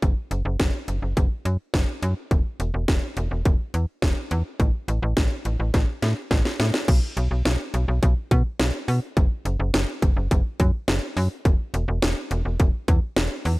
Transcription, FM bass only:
0.02 0.14 F#1 loud
0.31 0.43 F#1 loud
0.45 0.57 F#1 loud
0.60 0.71 F#1 loud
0.88 1.00 F#1 medium
1.02 1.14 F#1 medium
1.17 1.29 F#1 loud
1.45 1.57 F#2 loud
1.74 1.86 F#1 loud
2.03 2.14 F#2 loud
2.31 2.43 E1 loud
2.60 2.71 E1 loud
2.74 2.86 E1 loud
2.88 3.00 E1 loud
3.17 3.29 E1 loud
3.31 3.43 E1 loud
3.45 3.57 E1 loud
3.74 3.86 E2 medium
4.02 4.14 E1 loud
4.31 4.43 E2 loud
4.60 4.71 A1 loud
4.88 5.00 A1 loud
5.02 5.14 A1 loud
5.17 5.29 A1 medium
5.45 5.57 A1 medium
5.60 5.71 A1 loud
5.74 5.86 A1 loud
6.02 6.14 A2 loud
6.31 6.43 A1 loud
6.60 6.71 A2 loud
6.88 7.00 B1 loud
7.17 7.29 B1 loud
7.31 7.43 B1 medium
7.45 7.57 B1 loud
7.74 7.86 B1 loud
7.88 8.00 B1 loud
8.03 8.14 B1 loud
8.31 8.43 B2 loud
8.60 8.71 B1 loud
8.88 9.00 B2 loud
9.17 9.29 F#1 loud
9.45 9.57 F#1 loud
9.60 9.71 F#1 loud
9.74 9.86 F#1 loud
10.02 10.14 F#1 medium
10.17 10.28 F#1 medium
10.31 10.43 F#1 loud
10.60 10.71 F#2 loud
10.88 11.00 F#1 loud
11.17 11.28 F#2 loud
11.45 11.57 E1 loud
11.74 11.86 E1 loud
11.88 12.00 E1 loud
12.02 12.14 E1 loud
12.31 12.43 E1 loud
12.45 12.57 E1 loud
12.60 12.71 E1 loud
12.88 13.00 E2 loud
13.17 13.28 E1 loud
13.45 13.57 E2 loud

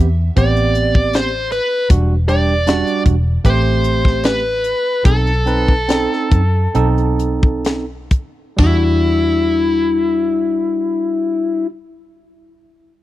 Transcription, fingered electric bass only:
0.00 0.29 E2 medium
0.37 1.59 A1 medium
1.90 2.82 E1 medium
3.06 3.37 E1 medium
3.45 4.72 A1 medium
5.05 6.06 B1 medium
6.32 6.66 F#2 medium
6.75 8.21 B1 medium
8.59 11.66 E2 medium

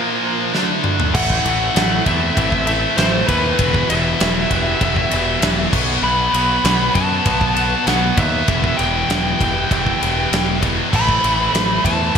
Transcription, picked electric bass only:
1.14 1.38 A1 medium
1.44 1.68 A1 medium
1.76 1.99 A1 loud
2.06 2.30 E2 medium
2.37 2.85 A1 loud
2.98 3.22 A1 medium
3.28 3.52 D#2 loud
3.59 3.83 E1 medium
3.90 4.14 E1 medium
4.21 4.45 E1 medium
4.51 4.75 E1 loud
4.81 5.05 E1 medium
5.12 5.36 E1 loud
5.42 5.66 E1 medium
5.73 5.97 B1 loud
6.02 6.27 B1 loud
6.34 6.58 B1 medium
6.64 6.88 B1 loud
6.95 7.19 F#2 medium
7.26 7.74 B1 loud
7.87 8.11 B1 medium
8.17 8.41 D#2 loud
8.48 8.72 E1 medium
8.79 9.03 E1 medium
9.09 9.33 E1 medium
9.40 9.64 E1 medium
9.71 9.95 E1 loud
10.02 10.26 E1 medium
10.32 10.80 E1 medium
10.93 11.17 A1 medium
11.24 11.47 A1 medium
11.54 11.78 A1 medium
11.84 12.08 E2 medium

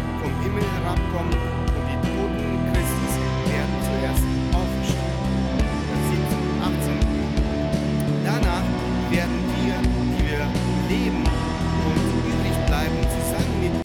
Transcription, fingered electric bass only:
0.00 0.21 E1 medium
0.26 0.57 E1 medium
0.61 0.92 G1 medium
0.97 1.28 E1 medium
1.32 1.63 E1 medium
1.68 1.99 E1 medium
2.03 2.34 B1 medium
2.39 2.70 E1 medium
2.75 3.03 C2 medium
3.10 3.39 C2 medium
3.46 3.75 C2 medium
3.82 4.10 C2 medium
4.17 4.46 C2 medium
4.52 4.81 C2 medium
4.88 5.17 C2 medium
5.24 5.53 C2 medium
5.59 5.88 D2 medium
5.95 6.23 D2 medium
6.31 6.59 D2 medium
6.65 6.94 D2 medium
7.02 7.30 D2 medium
7.38 7.66 D2 medium
7.72 8.00 D2 medium
8.08 8.36 D3 loud
8.43 8.71 B1 loud
8.78 9.06 B1 medium
9.14 9.42 B1 medium
9.49 9.77 B1 medium
9.85 10.13 B1 medium
10.19 10.48 B1 medium
10.54 10.83 B1 medium
10.90 11.18 B1 medium
11.26 11.54 E1 loud
11.61 11.89 E1 medium
11.96 12.25 E1 medium
12.31 12.60 E1 medium
12.67 12.96 E1 medium
13.03 13.31 E1 medium
13.38 13.66 E1 medium
13.72 13.82 E2 loud

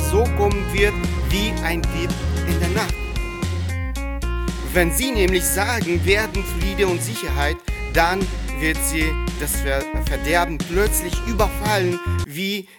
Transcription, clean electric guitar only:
0.00 0.19 D#4 medium
0.25 0.45 C#4 medium
0.52 0.72 G#4 medium
0.79 1.19 F4 medium
1.31 1.71 D#4 medium
1.84 2.24 C#4 medium
2.37 2.57 C#4 medium
2.64 2.84 C4 medium
2.90 3.10 G#4 medium
3.16 3.57 F4 medium
3.69 3.90 C4 medium
3.96 4.16 C#4 medium
4.23 4.63 F4 medium
4.76 4.96 C#4 medium
5.03 5.23 D#4 medium
5.29 5.69 C#4 medium
6.09 6.29 D#4 medium
6.36 6.55 F4 medium
6.62 7.02 C#4 medium
7.16 7.55 F4 medium
7.68 7.88 G#4 medium
7.95 8.35 F4 medium
8.49 8.68 C4 medium
8.75 8.95 C#4 medium
9.01 9.41 F4 medium
9.54 9.74 C#4 medium
9.81 10.01 D#4 medium
10.07 10.47 C#4 medium
10.87 11.07 D#4 medium
11.14 11.33 F4 medium
11.40 11.80 C#4 medium
11.93 12.24 F4 medium

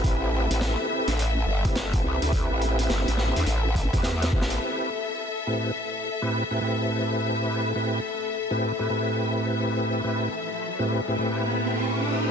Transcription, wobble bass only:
0.04 0.48 A1 loud
0.50 0.76 A1 medium
1.08 1.45 A1 loud
1.47 2.02 G1 loud
2.04 2.19 C2 loud
2.22 2.48 D2 loud
2.50 2.88 A1 loud
2.90 3.05 G1 medium
3.08 3.33 A1 loud
3.36 3.45 E2 medium
3.47 3.91 A1 medium
3.93 4.31 E2 medium
4.32 4.59 A1 loud

